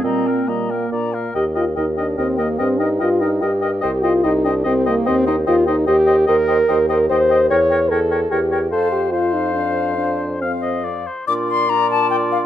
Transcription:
X:1
M:3/4
L:1/8
Q:1/4=145
K:Eb
V:1 name="Flute"
b g b g b f | g g g g g g | g g g g g g | g g g g g g |
g g g g g g | [K:Bb] g g g g g g | g g g g g g | f2 f4- |
f2 f3 z | d' c' b a g f |]
V:2 name="Oboe"
e B e B d B | e e e e e e | e e e e e e | e e e e e e |
e e e e e e | [K:Bb] e e e e e e | ^c c c c c c | c2 c4- |
c2 f e d c | d6 |]
V:3 name="Clarinet"
C2 B,3 z | B B B B B B | B B B B B B | c c c c c c |
c c c c c c | [K:Bb] c c c c c c | B B B B B B | c2 c4- |
c2 c3 z | F2 F4 |]
V:4 name="French horn"
G, B, G, B, D B, | G F E D C B, | C E F E G2 | G F E D C B, |
C E F E G2 | [K:Bb] B3 B c2 | ^c2 A2 G2 | A G F E D2 |
D2 C2 z2 | D2 D4 |]
V:5 name="Bassoon" clef=bass
B,,2 B,,2 B,,2 | E,,2 E,,2 E,,2 | G,,2 G,,2 G,,2 | C,,2 C,,2 C,,2 |
E,,2 E,,2 E,,2 | [K:Bb] E,,2 E,,2 E,,2 | =E,,2 E,,2 E,,2 | F,,6- |
F,,4- F,, z | B,,6 |]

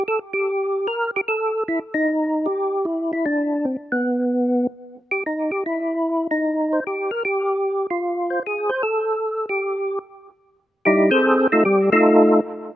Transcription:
X:1
M:4/4
L:1/8
Q:"Swing" 1/4=150
K:F
V:1 name="Tonewheel organ"
A G3 B G A2 | E _E3 G2 =E E | D2 C =B,4 z | z G _E G =E3 _E- |
_E c G B G3 F- | F c _A c =A3 G- | G2 z4 [G,_E=EG] [C_A=Ac]- | [C_A=Ac] [A,_EFA] [G,G] [A,EFA]3 z2 |]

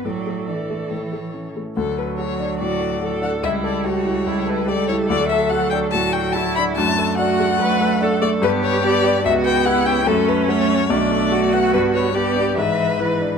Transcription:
X:1
M:4/4
L:1/8
Q:1/4=144
K:D
V:1 name="Violin"
d2 d2 c3 z | A B c2 d3 f | e d c3 B d c | d e f g a g a b |
a2 f4- f d | B c d2 e g f g | A B c2 d3 f | B c d2 e2 B2 |]
V:2 name="Viola"
A6- A z | z4 F2 A2 | E2 F2 E2 A2- | A4 F2 E2 |
D2 F2 B2 A2 | G4 F2 E2 | C4 D2 F2- | F2 G2 B4 |]
V:3 name="Grand piano"
A,, A, D A, A,, A, C A, | D,, A F D A,, A F D | C,, A G E C,, A G E | D,, A F D A,, A F D |
F,, A D A, F,, A D A, | G,, B G D C,, B G C | F,, A F C B,,, A F B, | G,, B G D ^G,, B E D |]
V:4 name="Cello"
F,2 E,4- E, z | F,8 | G,8 | F,8 |
A,8 | B,2 B,2 B,4 | A,2 A,2 A,4 | B,2 B,2 E,2 E,2 |]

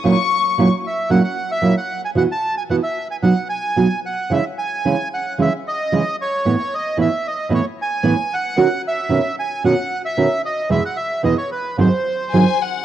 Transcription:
X:1
M:4/4
L:1/16
Q:1/4=112
K:Bmix
V:1 name="Violin section"
c'4- c' z8 z3 | z16 | z16 | z16 |
z16 | z12 g2 f2 |]
V:2 name="Bandoneon"
z6 e2 f f2 e2 f2 g | f a2 g f e2 g f2 g4 f2 | e2 g4 f2 e2 d4 c2- | c2 d2 e2 d2 c2 g4 f2- |
f2 e4 g2 f3 e3 d2 | e f e2 d c B2 ^B6 z2 |]
V:3 name="Nylon-string guitar"
[^A,,F,^A,CE]2 z2 [A,,F,A,CE]2 z2 [A,,F,A,CE]2 z2 [A,,F,A,CE]2 z2 | [B,,E,B,EF]2 z2 [B,,E,B,EF]2 z2 [B,,F,B,DF]2 z2 [B,,F,B,DF]2 z2 | [C,E,G,CE]2 z2 [C,E,G,CE]2 z2 [C,E,G,CE]2 z2 [C,E,G,CE]2 z2 | [A,,E,A,B,E]2 z2 [A,,E,A,B,E]2 z2 [A,,E,A,B,E]2 z2 [A,,E,A,B,E]2 z2 |
[B,,D,CF]2 z2 [B,,D,CF]2 z2 [B,,D,CF]2 z2 [B,,D,CF]2 z2 | [E,,B,,E,G,B,E]2 z2 [E,,B,,E,G,B,E]2 z2 [G,,D,F,^B,DG]2 z2 [G,,D,F,B,DG]2 z2 |]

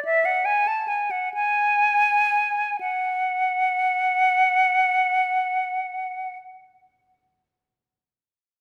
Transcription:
X:1
M:6/8
L:1/16
Q:3/8=41
K:F#m
V:1 name="Flute"
e f g a g f g6 | f12- | f12 |]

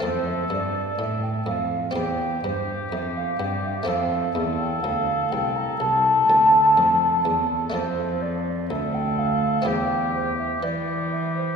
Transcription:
X:1
M:4/4
L:1/16
Q:1/4=62
K:F
V:1 name="Flute"
c e d2 e g f2 g2 c2 e f g e | f2 e g f2 g b a6- a z | c2 d2 e g f2 g2 c e d2 e c |]
V:2 name="Oboe"
A6 z2 G8 | A16- | A2 z2 A4 G4 G4 |]
V:3 name="Harpsichord"
[A,CA]8 [CG]8 | [A,CF]16 | [A,DF]8 [CEG]8 |]
V:4 name="Harpsichord" clef=bass
F,,2 G,,2 A,,2 F,,2 E,,2 G,,2 F,,2 G,,2 | F,,2 E,,2 D,,2 C,,2 C,,2 D,,2 F,,2 E,,2 | F,,4 D,,4 E,,4 E,4 |]
V:5 name="Cello" clef=bass
F,,2 G,,2 A,,2 F,,2 E,,2 G,,2 F,,2 G,,2 | F,,2 E,,2 D,,2 C,,2 C,,2 D,,2 F,,2 E,,2 | F,,4 D,,4 E,,4 E,4 |]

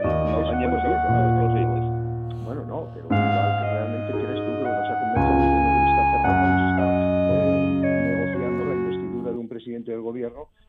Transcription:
X:1
M:3/4
L:1/16
Q:1/4=58
K:F#
V:1 name="Clarinet"
d2 f6 z4 | e2 d4 f2 g4 | f2 d4 c2 F3 z |]
V:2 name="Grand piano" clef=bass
D,,4 A,,8 | G,,4 [DG]4 [C,,CE]4 | F,,4 C,8 |]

